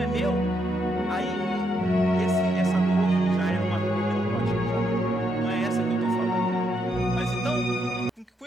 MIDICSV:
0, 0, Header, 1, 6, 480
1, 0, Start_track
1, 0, Tempo, 832178
1, 1050, Time_signature, 3, 2, 24, 8
1, 2961, Tempo, 862069
1, 3441, Tempo, 931677
1, 3921, Tempo, 858369
1, 4573, End_track
2, 0, Start_track
2, 0, Title_t, "Violin section"
2, 0, Program_c, 0, 48
2, 0, Note_on_c, 0, 71, 50
2, 304, Note_off_c, 0, 71, 0
2, 553, Note_on_c, 0, 78, 58
2, 1022, Note_off_c, 0, 78, 0
2, 1035, Note_on_c, 0, 76, 69
2, 1749, Note_off_c, 0, 76, 0
2, 1770, Note_on_c, 0, 75, 57
2, 2011, Note_on_c, 0, 73, 56
2, 2013, Note_off_c, 0, 75, 0
2, 2253, Note_on_c, 0, 71, 49
2, 2254, Note_off_c, 0, 73, 0
2, 2489, Note_off_c, 0, 71, 0
2, 2491, Note_on_c, 0, 70, 62
2, 3198, Note_off_c, 0, 70, 0
2, 3431, Note_on_c, 0, 82, 62
2, 3776, Note_off_c, 0, 82, 0
2, 3803, Note_on_c, 0, 78, 52
2, 3914, Note_on_c, 0, 87, 81
2, 3921, Note_off_c, 0, 78, 0
2, 4573, Note_off_c, 0, 87, 0
2, 4573, End_track
3, 0, Start_track
3, 0, Title_t, "Violin section"
3, 0, Program_c, 1, 48
3, 0, Note_on_c, 1, 66, 36
3, 0, Note_on_c, 1, 71, 34
3, 544, Note_off_c, 1, 71, 0
3, 572, Note_on_c, 1, 70, 41
3, 1046, Note_off_c, 1, 66, 0
3, 1053, Note_on_c, 1, 66, 34
3, 1521, Note_off_c, 1, 66, 0
3, 1528, Note_off_c, 1, 70, 0
3, 1534, Note_on_c, 1, 70, 37
3, 1535, Note_on_c, 1, 68, 41
3, 2007, Note_off_c, 1, 70, 0
3, 2023, Note_on_c, 1, 73, 38
3, 2481, Note_off_c, 1, 73, 0
3, 2488, Note_on_c, 1, 73, 42
3, 2950, Note_off_c, 1, 73, 0
3, 2963, Note_off_c, 1, 68, 0
3, 2963, Note_on_c, 1, 66, 42
3, 2965, Note_on_c, 1, 73, 38
3, 3432, Note_off_c, 1, 66, 0
3, 3433, Note_off_c, 1, 73, 0
3, 3436, Note_on_c, 1, 70, 39
3, 3438, Note_on_c, 1, 66, 42
3, 3910, Note_off_c, 1, 66, 0
3, 3918, Note_off_c, 1, 70, 0
3, 3919, Note_on_c, 1, 66, 41
3, 3920, Note_off_c, 1, 66, 0
3, 3920, Note_on_c, 1, 66, 47
3, 4573, Note_off_c, 1, 66, 0
3, 4573, End_track
4, 0, Start_track
4, 0, Title_t, "Viola section"
4, 0, Program_c, 2, 48
4, 0, Note_on_c, 2, 56, 36
4, 0, Note_on_c, 2, 59, 35
4, 73, Note_off_c, 2, 56, 0
4, 73, Note_off_c, 2, 59, 0
4, 82, Note_on_c, 2, 63, 37
4, 84, Note_on_c, 2, 54, 39
4, 316, Note_off_c, 2, 54, 0
4, 323, Note_on_c, 2, 54, 35
4, 559, Note_off_c, 2, 54, 0
4, 564, Note_off_c, 2, 63, 0
4, 564, Note_on_c, 2, 56, 37
4, 565, Note_on_c, 2, 61, 34
4, 1050, Note_off_c, 2, 56, 0
4, 1051, Note_off_c, 2, 61, 0
4, 1057, Note_on_c, 2, 54, 39
4, 1062, Note_on_c, 2, 61, 37
4, 1288, Note_off_c, 2, 54, 0
4, 1295, Note_on_c, 2, 51, 36
4, 1526, Note_off_c, 2, 61, 0
4, 1538, Note_on_c, 2, 66, 43
4, 1765, Note_off_c, 2, 66, 0
4, 1772, Note_on_c, 2, 66, 38
4, 2016, Note_off_c, 2, 51, 0
4, 2019, Note_on_c, 2, 52, 42
4, 2476, Note_off_c, 2, 66, 0
4, 2486, Note_on_c, 2, 61, 39
4, 2488, Note_on_c, 2, 54, 43
4, 2493, Note_off_c, 2, 52, 0
4, 2711, Note_off_c, 2, 54, 0
4, 2718, Note_on_c, 2, 54, 44
4, 2949, Note_off_c, 2, 61, 0
4, 2954, Note_off_c, 2, 54, 0
4, 2957, Note_on_c, 2, 51, 48
4, 2957, Note_on_c, 2, 63, 38
4, 3193, Note_on_c, 2, 52, 42
4, 3196, Note_off_c, 2, 51, 0
4, 3430, Note_on_c, 2, 61, 40
4, 3433, Note_on_c, 2, 54, 40
4, 3438, Note_off_c, 2, 52, 0
4, 3438, Note_off_c, 2, 63, 0
4, 3912, Note_off_c, 2, 54, 0
4, 3915, Note_off_c, 2, 61, 0
4, 3918, Note_on_c, 2, 54, 45
4, 3918, Note_on_c, 2, 59, 42
4, 4573, Note_off_c, 2, 54, 0
4, 4573, Note_off_c, 2, 59, 0
4, 4573, End_track
5, 0, Start_track
5, 0, Title_t, "Cello section"
5, 0, Program_c, 3, 48
5, 0, Note_on_c, 3, 39, 40
5, 545, Note_off_c, 3, 39, 0
5, 562, Note_on_c, 3, 40, 34
5, 1039, Note_off_c, 3, 40, 0
5, 1053, Note_on_c, 3, 42, 42
5, 1996, Note_off_c, 3, 42, 0
5, 2012, Note_on_c, 3, 44, 36
5, 2488, Note_on_c, 3, 46, 47
5, 2489, Note_off_c, 3, 44, 0
5, 3898, Note_off_c, 3, 46, 0
5, 3918, Note_on_c, 3, 47, 49
5, 4573, Note_off_c, 3, 47, 0
5, 4573, End_track
6, 0, Start_track
6, 0, Title_t, "Double bass section"
6, 0, Program_c, 4, 48
6, 0, Note_on_c, 4, 39, 32
6, 58, Note_off_c, 4, 39, 0
6, 1056, Note_on_c, 4, 30, 33
6, 1509, Note_off_c, 4, 30, 0
6, 2491, Note_on_c, 4, 34, 37
6, 2938, Note_off_c, 4, 34, 0
6, 3924, Note_on_c, 4, 35, 37
6, 4382, Note_off_c, 4, 35, 0
6, 4573, End_track
0, 0, End_of_file